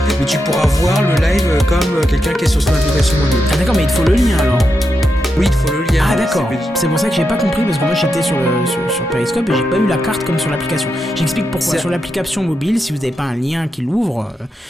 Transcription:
0.00 0.18 C#2 loud
0.00 2.63 C#3 medium
0.00 2.64 C#3 medium
0.00 2.64 G#3 medium
0.00 2.63 C#4 medium
0.00 2.64 F4 medium
0.00 2.64 F4 loud
0.00 2.64 G#4 medium
0.10 0.30 C#5 medium
0.10 cross-stick medium
0.10 snare loud
0.10 closed hi-hat medium
0.31 0.51 D#5 medium
0.31 closed hi-hat medium
0.53 0.73 C#5 medium
0.53 closed hi-hat medium
0.64 0.87 C#2 loud
0.64 kick medium
0.64 cross-stick medium
0.74 open hi-hat medium
0.85 1.16 C#3 loud
0.96 1.16 D#5 medium
0.96 closed hi-hat medium
1.17 1.58 C#2 loud
1.17 1.57 C#5 medium
1.17 kick loud
1.17 closed hi-hat medium
1.39 closed hi-hat loud
1.60 1.81 C#2 loud
1.60 1.80 C5 medium
1.60 kick loud
1.60 closed hi-hat medium
1.81 2.02 A#4 loud
1.81 snare loud
1.81 closed hi-hat medium
2.03 2.24 C#2 loud
2.03 2.23 C5 medium
2.03 kick loud
2.03 closed hi-hat medium
2.24 2.44 A#4 medium
2.24 closed hi-hat medium
2.35 cross-stick medium
2.46 2.66 C#2 loud
2.46 kick medium
2.46 closed hi-hat medium
2.53 closed hi-hat medium
2.60 closed hi-hat medium
2.66 2.98 C2 loud
2.66 6.05 C3 medium
2.66 6.07 C3 medium
2.66 6.06 G3 medium
2.66 6.07 G3 medium
2.66 6.07 D#4 medium
2.66 6.06 D#4 medium
2.66 2.87 D#5 loud
2.66 6.07 D#5 medium
2.66 kick loud
2.66 closed hi-hat medium
2.66 crash medium
2.66 downlifter medium
2.74 closed hi-hat medium
2.82 closed hi-hat medium
2.89 3.29 C#5 medium
2.89 closed hi-hat medium
2.99 4.03 C2 loud
2.99 kick loud
3.10 closed hi-hat medium
3.31 3.51 C5 medium
3.31 closed hi-hat medium
3.53 3.73 C#5 medium
3.53 cross-stick medium
3.53 snare loud
3.53 closed hi-hat medium
3.74 3.94 D#5 medium
3.74 closed hi-hat medium
3.96 4.16 C#5 medium
3.96 closed hi-hat medium
4.07 4.51 C2 loud
4.07 kick medium
4.07 cross-stick medium
4.17 open hi-hat soft
4.39 4.59 D#5 loud
4.39 closed hi-hat medium
4.49 4.60 C3 loud
4.60 5.01 C2 loud
4.60 5.00 C#5 medium
4.60 kick medium
4.60 closed hi-hat medium
4.82 closed hi-hat medium
5.03 5.44 C2 loud
5.03 5.23 C5 medium
5.03 kick medium
5.03 closed hi-hat medium
5.24 5.44 A#4 medium
5.24 snare loud
5.24 closed hi-hat medium
5.46 5.66 C3 loud
5.46 5.66 C5 medium
5.46 kick loud
5.46 closed hi-hat medium
5.67 6.08 C5 medium
5.67 closed hi-hat medium
5.89 6.09 C3 loud
5.89 kick medium
5.89 closed hi-hat medium
6.09 9.50 F3 medium
6.09 9.48 A#3 medium
6.09 9.50 A#3 medium
6.09 9.50 C#4 medium
6.09 9.49 A#4 medium
6.09 9.49 C#5 medium
6.09 6.30 D#5 loud
6.09 9.50 F5 medium
6.32 6.72 C#5 medium
6.74 6.94 C5 medium
6.96 7.16 C#5 medium
7.17 7.37 D#5 medium
7.39 7.59 C#5 medium
7.81 8.02 D#5 loud
8.03 8.43 C#5 medium
8.46 8.66 C5 medium
8.67 8.87 A#4 medium
8.89 9.09 C5 medium
9.10 9.30 A#4 medium
9.50 13.07 C3 medium
9.50 13.10 C3 medium
9.50 13.10 G3 medium
9.50 13.09 C4 medium
9.50 13.10 D#4 medium
9.50 10.78 C5 medium
9.54 13.11 D#4 medium
9.54 13.14 G4 medium

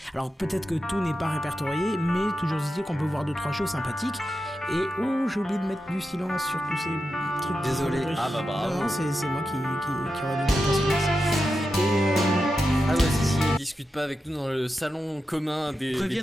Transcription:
0.40 2.51 G2 soft
0.83 2.93 A#3 soft
1.25 2.08 D4 soft
1.67 4.19 A4 soft
2.09 3.77 D4 soft
2.51 4.61 G3 soft
2.93 5.03 G2 soft
3.35 5.45 A#3 soft
3.77 4.61 D4 soft
4.20 6.71 A4 soft
4.61 5.91 D4 soft
5.03 5.44 G3 soft
5.45 10.45 F2 medium
5.45 10.45 D3 medium
5.45 7.53 F3 soft
5.45 10.45 G3 medium
5.45 10.45 A3 medium
5.45 10.45 F4 medium
5.88 7.97 C4 soft
6.29 7.12 D4 soft
6.71 8.81 A4 soft
7.13 8.80 D4 soft
7.55 7.95 F3 soft
7.97 10.05 F3 soft
8.39 10.48 C4 soft
8.81 9.63 D4 soft
9.22 10.48 A4 soft
9.64 10.48 D4 soft
10.06 10.48 F3 soft
10.06 10.51 F4 medium
10.48 11.43 G1 medium
10.48 12.58 G2 medium
10.48 13.58 G4 medium
10.48 10.93 G4 medium
10.48 13.58 A5 medium
10.48 13.58 D6 medium
10.48 kick medium
10.48 snare soft
10.48 crash medium
10.90 11.35 F4 medium
10.90 13.02 A4 medium
10.90 ride medium
11.32 11.73 D#4 medium
11.32 snare soft
11.32 ride medium
11.73 12.37 G2 medium
11.73 12.56 G3 medium
11.73 12.60 D4 medium
11.73 12.58 C5 medium
11.73 ride medium
12.15 13.58 A#3 soft
12.15 snare soft
12.15 ride medium
12.57 12.89 G1 medium
12.57 13.58 G3 medium
12.57 13.01 C4 medium
12.57 ride medium
12.99 13.58 G1 medium
12.99 13.58 G2 medium
12.99 13.58 A#3 medium
12.99 kick medium
12.99 snare soft
12.99 ride medium
13.41 13.58 A4 medium
13.41 13.58 A#4 medium
13.41 ride medium

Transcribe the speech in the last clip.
Alors peut-être que tout n'est pas répertorié, mais toujours est-il qu'on peut voir deux trois choses sympathiques. Et oh j'ai oublié de mettre du silence sur tous ces trucs. Désolé. Ah bah bravo. Non, non c'est c'est moi qui, qui qui aurait dû mettre en silence. Et euh, Ah ouais, si, si, il discute pas avec nous dans le salon commun des, Préviens